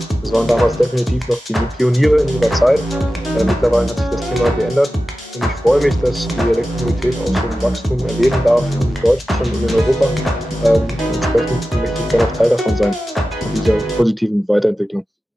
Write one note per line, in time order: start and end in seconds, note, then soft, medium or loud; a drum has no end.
0.00 2.00 B4 medium
0.00 2.00 G#5 medium
0.00 2.00 D#6 medium
0.00 closed hi-hat medium
0.00 maracas medium
0.10 kick loud
0.10 maracas medium
0.25 0.47 G#1 loud
0.25 closed hi-hat soft
0.25 maracas soft
0.34 open hi-hat loud
0.49 0.81 G#1 medium
0.49 finger snap medium
0.49 closed hi-hat medium
0.49 maracas medium
0.58 kick loud
0.58 clap loud
0.58 maracas medium
0.73 closed hi-hat soft
0.73 maracas soft
0.83 open hi-hat medium
0.97 closed hi-hat medium
0.97 maracas medium
1.06 kick loud
1.06 maracas medium
1.21 finger snap medium
1.21 closed hi-hat soft
1.21 maracas soft
1.31 open hi-hat loud
1.46 closed hi-hat medium
1.46 maracas medium
1.55 kick loud
1.55 clap loud
1.55 maracas medium
1.70 maracas soft
1.80 open hi-hat loud
1.94 closed hi-hat medium
1.94 maracas medium
2.03 2.40 A1 loud
2.03 9.74 A4 medium
2.03 5.87 F#5 medium
2.03 9.74 C#6 medium
2.03 kick loud
2.03 maracas medium
2.18 closed hi-hat soft
2.18 maracas soft
2.28 open hi-hat loud
2.42 2.75 A1 medium
2.42 finger snap medium
2.42 closed hi-hat medium
2.42 maracas medium
2.52 kick loud
2.52 clap loud
2.52 maracas medium
2.66 closed hi-hat medium
2.66 maracas soft
2.76 3.13 A1 loud
2.76 open hi-hat medium
2.91 2.97 C#4 medium
2.91 closed hi-hat medium
2.91 maracas medium
3.01 3.10 C#4 medium
3.01 kick loud
3.01 maracas medium
3.15 3.37 A1 loud
3.15 finger snap medium
3.15 closed hi-hat soft
3.15 maracas soft
3.25 3.34 D#4 medium
3.25 open hi-hat loud
3.39 3.85 B1 medium
3.39 3.46 D#4 medium
3.39 closed hi-hat medium
3.39 maracas medium
3.49 kick loud
3.49 clap loud
3.49 maracas medium
3.63 clap soft
3.63 maracas soft
3.73 open hi-hat medium
3.88 closed hi-hat medium
3.88 maracas medium
3.97 4.20 C#4 medium
3.97 kick loud
3.97 maracas medium
4.12 4.34 A1 loud
4.12 closed hi-hat medium
4.12 maracas soft
4.22 4.70 F#4 loud
4.22 open hi-hat loud
4.36 4.68 A1 loud
4.36 finger snap medium
4.36 closed hi-hat medium
4.36 maracas medium
4.45 kick loud
4.45 clap loud
4.45 maracas medium
4.60 closed hi-hat medium
4.60 maracas soft
4.70 open hi-hat medium
4.84 closed hi-hat medium
4.84 maracas medium
4.94 kick loud
4.94 maracas medium
5.09 finger snap medium
5.09 closed hi-hat soft
5.09 maracas soft
5.18 open hi-hat loud
5.33 closed hi-hat medium
5.33 maracas medium
5.42 kick loud
5.42 clap loud
5.42 maracas medium
5.57 maracas soft
5.67 5.89 A1 loud
5.67 open hi-hat medium
5.81 closed hi-hat medium
5.81 maracas medium
5.91 6.27 A1 loud
5.91 13.61 G#5 medium
5.91 kick loud
5.91 maracas medium
6.05 closed hi-hat medium
6.05 maracas soft
6.15 open hi-hat loud
6.30 6.62 A1 loud
6.30 finger snap medium
6.30 closed hi-hat medium
6.30 maracas medium
6.39 kick loud
6.39 clap loud
6.39 maracas medium
6.53 closed hi-hat medium
6.53 maracas soft
6.64 7.00 A1 loud
6.64 open hi-hat medium
6.78 closed hi-hat medium
6.78 maracas medium
6.88 kick loud
6.88 maracas medium
7.02 7.24 A1 medium
7.02 finger snap medium
7.02 closed hi-hat soft
7.02 maracas soft
7.12 open hi-hat loud
7.26 7.73 B1 loud
7.26 closed hi-hat medium
7.26 maracas medium
7.36 kick loud
7.36 clap loud
7.36 maracas medium
7.50 clap soft
7.50 maracas soft
7.60 open hi-hat medium
7.75 closed hi-hat medium
7.75 maracas medium
7.85 kick loud
7.85 maracas medium
7.99 8.21 A1 loud
7.99 closed hi-hat medium
7.99 maracas soft
8.09 open hi-hat loud
8.23 8.56 A1 loud
8.23 finger snap medium
8.23 closed hi-hat medium
8.23 maracas medium
8.32 kick loud
8.32 clap loud
8.32 maracas medium
8.47 closed hi-hat medium
8.47 maracas soft
8.57 9.04 F#1 medium
8.57 open hi-hat medium
8.72 closed hi-hat medium
8.72 maracas medium
8.81 kick loud
8.81 maracas medium
8.96 finger snap medium
8.96 closed hi-hat soft
8.96 maracas soft
9.05 kick medium
9.05 open hi-hat loud
9.20 closed hi-hat medium
9.20 maracas medium
9.29 9.66 C#2 loud
9.29 kick loud
9.29 snare medium
9.29 clap loud
9.29 maracas medium
9.44 snare medium
9.44 closed hi-hat soft
9.44 maracas soft
9.54 open hi-hat medium
9.68 9.77 A1 medium
9.68 snare medium
9.68 closed hi-hat medium
9.68 maracas medium
9.78 10.14 G#1 loud
9.78 10.97 B3 medium
9.78 10.97 D#4 medium
9.78 10.97 G#4 medium
9.78 10.97 B4 loud
9.78 14.03 B4 medium
9.78 14.03 D#6 medium
9.78 kick loud
9.78 crash medium
9.78 maracas medium
9.93 closed hi-hat medium
9.93 maracas soft
10.02 open hi-hat loud
10.17 10.49 G#1 loud
10.17 finger snap medium
10.17 closed hi-hat medium
10.17 maracas medium
10.26 kick loud
10.26 clap loud
10.26 maracas medium
10.41 closed hi-hat medium
10.41 maracas soft
10.51 10.87 G#1 loud
10.51 open hi-hat medium
10.65 10.71 C#4 medium
10.65 closed hi-hat medium
10.65 maracas medium
10.75 10.84 C#4 medium
10.75 kick loud
10.75 maracas medium
10.89 11.11 G#1 medium
10.89 finger snap medium
10.89 closed hi-hat soft
10.89 maracas soft
10.99 11.11 B3 medium
10.99 11.08 D#4 medium
10.99 11.11 D#4 medium
10.99 11.11 G#4 medium
10.99 11.11 B4 medium
10.99 open hi-hat loud
11.13 11.60 A1 medium
11.13 11.20 D#4 medium
11.13 closed hi-hat medium
11.13 maracas medium
11.23 11.33 D#4 medium
11.23 kick loud
11.23 clap loud
11.23 maracas medium
11.37 11.52 B3 medium
11.37 11.44 D#4 medium
11.37 11.52 D#4 medium
11.37 11.52 G#4 medium
11.37 11.52 B4 medium
11.37 clap soft
11.37 maracas soft
11.47 open hi-hat medium
11.62 closed hi-hat medium
11.62 maracas medium
11.72 12.90 B3 loud
11.72 12.90 D#4 medium
11.72 12.90 G#4 medium
11.72 12.90 B4 loud
11.72 kick loud
11.72 maracas medium
11.86 12.08 G#1 loud
11.86 closed hi-hat medium
11.86 maracas soft
11.96 open hi-hat loud
12.09 12.43 G#1 medium
12.09 finger snap medium
12.09 closed hi-hat medium
12.09 maracas medium
12.19 kick loud
12.19 clap loud
12.19 maracas medium
12.34 closed hi-hat medium
12.34 maracas soft
12.44 open hi-hat medium
12.58 13.26 F#4 loud
12.58 closed hi-hat medium
12.58 maracas medium
12.68 kick loud
12.68 maracas medium
12.83 finger snap medium
12.83 closed hi-hat soft
12.83 maracas soft
12.93 open hi-hat loud
13.07 closed hi-hat medium
13.07 maracas medium
13.16 kick loud
13.16 clap loud
13.16 maracas medium
13.31 13.39 B3 medium
13.31 13.39 D#4 medium
13.31 13.39 G#4 medium
13.31 13.39 B4 medium
13.31 maracas soft
13.41 13.64 G#1 loud
13.41 open hi-hat loud
13.56 closed hi-hat medium
13.56 maracas medium
13.65 14.02 G#1 loud
13.65 14.03 B3 medium
13.65 14.03 D#4 medium
13.65 14.03 G#4 medium
13.65 14.03 B4 loud
13.65 kick loud
13.65 maracas medium
13.79 closed hi-hat medium
13.79 maracas soft
13.89 open hi-hat loud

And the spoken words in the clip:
Das waren damals definitiv noch Pioniere in ihrer Zeit. Äh, mittlerweile hat sich das Thema geändert und ich freue mich, dass die Elektromobilität auch so ein Wachstum erleben darf in Deutschland und in Europa. Ähm, entsprechend möchte ich gerne auch Teil davon sein, von dieser positiven Weiterentwicklung.